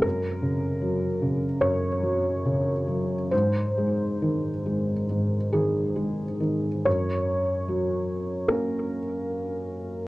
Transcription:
<<
  \new Staff \with { instrumentName = "Felt piano" } { \time 4/4 \key ges \lydian \tempo 4 = 72 bes'2 des''2 | c''2~ c''8 aes'4. | des''2 bes'2 | }
  \new Staff \with { instrumentName = "Felt piano" } { \clef bass \time 4/4 \key ges \lydian ges,8 des8 ges8 des8 ges,8 ges8 des8 ges8 | aes,8 aes8 ees8 aes8 aes,8 ees8 aes8 ees8 | ges,4 ges4 <bes des'>2 | }
>>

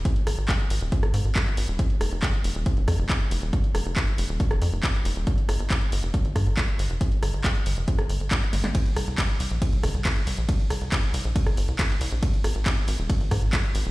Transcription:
<<
  \new Staff \with { instrumentName = "Analog synth bass" } { \clef bass \time 4/4 \key c \minor \tempo 4 = 138 r8 aes,,16 aes,,16 r8 aes,,16 ees,,16 r16 aes,,16 aes,16 aes,,16 r8 aes,,16 ees,,16 | r8 f,,16 f,,16 r8 f,,16 ees,,16 r16 f,,16 f,16 f,,16 r8 f,,16 ees,,16 | r8 f,,16 f,,16 r8 f,,16 ees,,16 r16 f,,16 f,16 f,,16 r8 f,,16 ees,,16 | r8 g,,16 g,,16 r8 g,,16 f,,16 r16 g,,16 g,16 g,,16 r8 g,,16 f,,16 |
r8 g,,16 g,,16 r8 g,,16 f,,16 r16 g,,16 g,,16 g,,16 r8 g,,16 g,,16 | r8 c,16 c,16 r8 c,16 bes,,16 r16 c,16 g,,16 c,16 r8 c,16 bes,,16 | r8 c,16 c,16 r8 c,16 bes,,16 r16 c,16 g,,16 c,16 r8 c,16 bes,,16 | r8 aes,,16 aes,,16 r8 aes,,16 ees,,16 r16 aes,,16 aes,16 aes,,16 r8 aes,,16 ees,,16 | }
  \new DrumStaff \with { instrumentName = "Drums" } \drummode { \time 4/4 <hh bd>16 hh16 <hho ss>16 hh16 <hc hh bd>16 hh16 hho16 hh16 <hh bd>16 <hh ss>16 hho16 hh16 <hc hh bd>16 <hc hh>16 hho8 | <hh bd>16 hh16 <hho ss>16 hh16 <hc hh bd>16 hh16 hho16 hh16 <hh bd>16 hh16 <hho bd ss>16 hh16 <hc hh bd>16 hh16 hho8 | <hh bd>16 hh16 <hho ss>16 hh16 <hc hh bd>16 hh16 hho16 hh16 <hh bd>16 <hh ss>16 hho16 hh16 <hc hh bd>16 <hc hh>16 hho16 hh16 | <hh bd>16 hh16 <hho ss>16 hh16 <hc hh bd>16 hh16 hho16 hh16 <hh bd>16 hh16 <hho bd ss>16 hh16 <hc hh bd>16 hh16 hho16 hh16 |
<hh bd>16 hh16 <hho ss>16 hh16 <hc hh bd>16 hh16 hho16 hh16 <hh bd>16 <hh ss>16 hho16 hh16 <hc hh bd>16 <hc hh>16 <hho sn>16 <hh sn>16 | <hh bd cymr>16 hh16 <hho ss>16 hh16 <hc hh bd cymr>16 hh16 hho16 hh16 <hh bd cymr>16 hh16 <hho bd ss>16 hh16 <hc hh bd cymr>16 hh16 hho16 hh16 | <hh bd cymr>16 hh16 <hho ss>16 hh16 <hc hh bd cymr>16 hh16 hho8 <hh bd cymr>16 <hh ss>16 hho16 hh16 <hc hh bd cymr>16 <hc hh>16 hho16 hh16 | <hh bd cymr>16 hh16 <hho ss>16 hh16 <hc hh bd cymr>16 hh16 hho8 <hh bd cymr>16 hh16 <hho bd ss>16 hh16 <hc hh bd cymr>16 hh16 hho16 hh16 | }
>>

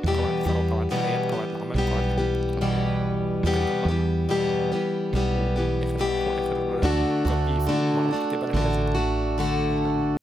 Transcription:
<<
  \new Staff \with { instrumentName = "Harmonium" } { \time 4/4 \key e \minor \tempo 4 = 71 r1 | r1 | <fis' a' d'' a''>1 | }
  \new Staff \with { instrumentName = "Steel-string acoustic guitar" } { \time 4/4 \key e \minor <e, b, e g b g'>8 <e g b g'>8 <e, b, e g b g'>8 <e g b g'>8 <e g b g'>8 <e g b g'>8 <e, b, e g b g'>4 | <e, b, e g b g'>8 <e g b g'>8 <e, b, e g b g'>8 <e g b g'>8 <e g b g'>8 <e g b g'>8 <e, b, e g b g'>4 | <d a d' fis'>8 <a d' fis'>8 <d a d' fis'>8 <a d' fis'>8 <d a d' fis'>8 <a d' fis'>8 <d a d' fis'>4 | }
  \new Staff \with { instrumentName = "Fretless electric bass" } { \clef bass \time 4/4 \key e \minor e,16 r16 e,8 r4 b,,2 | e,16 r16 e,8 r4 b,,2 | d,16 r16 d,8 r4 a,,2 | }
>>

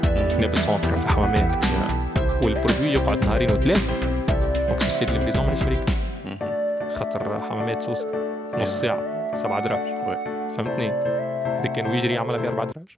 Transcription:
<<
  \new Staff \with { instrumentName = "Soft synth lead" } { \time 4/4 \key d \mixolydian \tempo 4 = 113 d''4 e''8. fis''4 g''16 a''8. r16 | c''8. e''16 d''8 c''2 r8 | d''4 e''8 e''4. r4 | d''4 e''8. fis''4 d''16 a'8. r16 |
d''4 e''8. fis''4 fis''16 fis''8. r16 | d''4 e''8. fis''4 d''16 a'8. r16 | }
  \new Staff \with { instrumentName = "Grand piano" } { \time 4/4 \key d \mixolydian <b e' g' b'>8. <b e' g' b'>8. <b e' g' b'>8. <b e' g' b'>4 <b e' g' b'>8. | <c' e' g' c''>8. <c' e' g' c''>8. <c' e' g' c''>8. <c' e' g' c''>4 <c' e' g' c''>8. | <c' e' g' a'>8. <c' e' g' c''>8. <c' e' g' c''>8. <c' e' g' c''>8. r4 | <a d' fis' a' d''>8. <a d' fis' a' d''>8. <a d' fis' a' d''>8. <a d' fis' a' d''>4 <a d' fis' a' d''>8. |
<a d' fis' a' d''>8. <a d' fis' a' d''>8. <a d' fis' a' d''>8. <a d' fis' a' d''>4 <a d' fis' a' d''>8. | <c a c' e' a' c''>8. <c a c' e' a' c''>8. <c a c' e' a' c''>8. <c a c' e' a' c''>4 <c a c' e' a' c''>8. | }
  \new Staff \with { instrumentName = "Analog synth pad" } { \time 4/4 \key d \mixolydian << { <e a'>1 | <c c'>1~ | <c c'>2. r4 | r1 |
r1 | r1 | } \\ { <e' g'>1~ | <e' g'>1 | fis''2. r4 | r1 |
r1 | r1 | } >> }
  \new Staff \with { instrumentName = "Synth pluck" } { \time 4/4 \key d \mixolydian e''16 g'16 b16 g16 e16 e''16 g'16 b16 g16 e16 e''16 g'16 b16 g16 e16 r16 | e''16 g'16 c'16 g16 e16 e''16 g'16 c'16 g16 e16 e''16 g'16 c'16 g16 e16 r16 | e''16 g'16 c'16 g16 e16 e''16 g'16 c'16 g16 e16 e''16 g'16 r4 | r1 |
r1 | r1 | }
  \new Staff \with { instrumentName = "FM bass" } { \clef bass \time 4/4 \key d \mixolydian e,4~ e,16 r16 e,8 e,8 e,8 b,,8 b,,8 | c,4~ c,16 r16 c,8 c,8 c,8 a,,8 b,,8 | c,4~ c,16 r16 c,8 c,8 c,8 r4 | r1 |
r1 | r1 | }
  \new DrumStaff \with { instrumentName = "Drums" } \drummode { \time 4/4 <hh bd>8 hh8 <hc hh sn>8 hh8 <hh bd>8 <hh bd>8 <hc hh sn>8 hh8 | <hh bd>8 hh8 <hc hh sn>8 hh8 <hh bd>8 <hh bd>8 <hc hh sn>8 hh8 | <hh bd>8 hh8 <hc hh sn>8 hh8 <hh bd>8 <hh bd>8 <bd sn>4 | r4 r4 r4 r4 |
r4 r4 r4 r4 | r4 r4 r4 r4 | }
>>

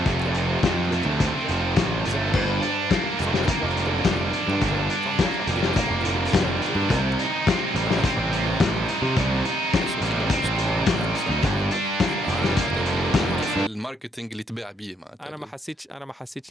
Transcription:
<<
  \new Staff \with { instrumentName = "Distorted electric guitar" } { \clef bass \time 4/4 \key g \minor \tempo 4 = 106 <f, c f a c'>8 c8 c8 a8 c'8 f8 c8 a8 | g,8 d'8 bes8 g8 bes8 d8 g8 d'8 | g,8 d'8 bes8 g8 bes8 d8 g8 d'8 | c8 ees'8 c'8 g8 c'8 c8 g8 ees'8 |
c8 ees'8 c'8 g8 c'8 c8 g8 ees'8 | g,8 d'8 bes8 g8 bes8 d8 g8 d'8 | }
  \new Staff \with { instrumentName = "Picked electric bass" } { \clef bass \time 4/4 \key g \minor f,,4 f,8. d,8 r16 f,,8 a,,8 g,,8 | g,,8 r4 f,,8 r16 f,,8. f,,8 r16 g,16 | g,,8 r4 f,,8 r16 f,,8. f,,8 r16 g,16 | c,8 r4 a,,8 r16 a,,8. a,,8 r16 c16 |
c,8 r4 a,,8 r16 a,,8. a,,8 r16 d,16 | g,,8 r4 f,,8 r16 f,,8. f,,8 r16 g,16 | }
  \new DrumStaff \with { instrumentName = "Drums" } \drummode { \time 4/4 <hh bd>8 hh8 <hh bd sn>8 hh8 <hh bd>8 hh8 <hh bd sn>8 hh8 | <cymc bd>8 hh8 <hh bd sn>8 hh16 sn16 <hh bd>8 hh8 <hh bd sn>8 hh16 sn16 | <hh bd>8 hh8 <hh bd sn>8 hh16 sn16 <hh bd>8 hh8 <hh bd sn>8 hh8 | <hh bd>8 hh8 <hh bd sn>8 hh16 sn16 <hh bd>8 hh8 <hh bd sn>8 hh16 sn16 |
<hh bd>8 hh8 <hh bd sn>8 hh8 <hh bd>8 hh8 <hh bd sn>8 hh16 sn16 | <hh bd>8 hh8 <hh bd sn>8 hh16 sn16 <hh bd>8 hh8 <hh bd sn>8 hh16 sn16 | }
>>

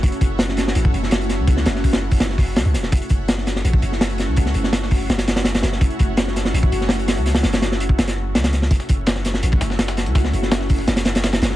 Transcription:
<<
  \new Staff \with { instrumentName = "808-style bass" } { \clef bass \time 4/4 \key fis \minor \tempo 4 = 166 fis,,16 r16 fis,,4. a,,8 fis,,4~ fis,,16 cis,16~ | cis,8 fis,,4. fis,,4 cis,16 cis,16 e,,8 | fis,,16 r16 fis,,4. a,,8 fis,,4~ fis,,16 cis,16~ | cis,8 fis,,4. fis,,4. fis,,8 |
fis,,16 r16 fis,,4. a,,8 fis,,4~ fis,,16 cis,16~ | cis,8 fis,,4. fis,,4 cis,4 | fis,,16 r16 fis,,4. a,,8 fis,,4~ fis,,16 cis,16~ | cis,8 fis,,4. fis,,4. fis,,8 | }
  \new DrumStaff \with { instrumentName = "Drums" } \drummode { \time 4/4 <hh bd>16 hh16 <hh bd>8 <hh sn>16 sn16 <hh sn>16 sn16 hh16 bd16 hh16 sn16 <hh sn>16 hh16 <hh sn>8 | <hh bd>16 sn16 <hh sn>16 sn16 <hho bd>16 <hh sn>8 <hho bd>16 <hh sn>16 sn16 <hho bd>8 <hh sn>16 hh16 <hh sn>16 sn16 | <hh bd>16 hh16 <hh bd>8 <hh sn>16 sn16 <hh sn>16 sn16 hh16 bd16 hh16 sn16 <hh sn>16 hh16 <hh sn>8 | <hh bd>16 sn16 hh16 sn16 <hh sn>16 sn16 <hho bd>8 <hh sn>16 <hh sn>16 <hh sn>16 <hh sn>16 <hh sn>16 <hh sn>16 <hh sn>16 sn16 |
<hh bd>16 hh16 <hh bd>8 <hh sn>16 sn16 <hh sn>16 sn16 hh16 bd16 hh16 sn16 <hh sn>16 hh16 <hh sn>16 hh16 | <hh sn>16 <hh sn>16 <hh sn>16 <hh sn>16 <hh sn>16 sn16 hh16 bd16 <hh sn>16 <hh sn>8. <hh sn>16 <hh sn>16 <hh sn>16 sn16 | <hh bd>16 <hh sn>16 <hh bd>8 <hh sn>16 sn16 <hh sn>16 sn16 hh16 <bd sn>16 <hh sn>16 sn16 <hh sn>16 <hh sn>16 <hh sn>16 hh16 | <hh bd sn>16 sn16 hh16 sn16 <hh sn>16 sn16 <hh hho bd>16 sn16 <hh sn>16 <hh sn>16 <hh sn>16 <hh sn>16 <hh sn>16 <hh sn>16 <hh sn>16 sn16 | }
>>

